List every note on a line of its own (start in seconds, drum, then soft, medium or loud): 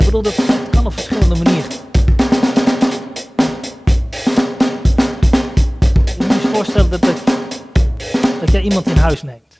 0.01 kick loud
0.01 closed hi-hat medium
0.25 open hi-hat medium
0.38 snare medium
0.49 snare loud
0.49 closed hi-hat loud
0.74 kick loud
0.74 closed hi-hat medium
0.98 closed hi-hat medium
1.11 snare soft
1.22 kick loud
1.22 closed hi-hat medium
1.35 closed hi-hat soft
1.46 snare loud
1.46 closed hi-hat medium
1.59 closed hi-hat soft
1.71 closed hi-hat medium
1.94 kick loud
1.94 closed hi-hat medium
2.08 kick medium
2.19 snare loud
2.19 closed hi-hat medium
2.32 snare loud
2.32 closed hi-hat medium
2.43 snare loud
2.43 closed hi-hat medium
2.56 snare loud
2.56 closed hi-hat medium
2.67 snare loud
2.67 closed hi-hat medium
2.81 snare loud
2.81 closed hi-hat medium
2.91 closed hi-hat medium
3.16 closed hi-hat medium
3.39 snare loud
3.39 closed hi-hat medium
3.64 closed hi-hat medium
3.87 kick loud
3.87 closed hi-hat medium
4.13 open hi-hat medium
4.27 snare medium
4.36 snare loud
4.36 closed hi-hat medium
4.60 snare loud
4.60 closed hi-hat medium
4.85 kick medium
4.85 closed hi-hat medium
4.98 snare loud
4.98 closed hi-hat medium
5.23 kick medium
5.23 closed hi-hat medium
5.33 snare loud
5.33 closed hi-hat medium
5.57 kick medium
5.57 closed hi-hat medium
5.82 kick loud
5.82 closed hi-hat medium
5.96 kick loud
6.07 closed hi-hat medium
6.20 snare soft
6.30 snare loud
6.30 closed hi-hat medium
6.44 snare medium
6.54 closed hi-hat medium
6.68 snare soft
6.78 kick medium
6.78 closed hi-hat medium
6.93 closed hi-hat soft
7.03 snare loud
7.03 closed hi-hat medium
7.16 closed hi-hat soft
7.27 snare loud
7.27 closed hi-hat medium
7.51 closed hi-hat medium
7.76 kick loud
7.76 closed hi-hat medium
8.00 open hi-hat medium
8.14 snare soft
8.23 snare loud
8.23 closed hi-hat loud
8.48 kick loud
8.48 closed hi-hat medium
8.71 closed hi-hat medium
8.87 snare soft
8.96 kick loud
8.96 closed hi-hat medium
9.09 closed hi-hat soft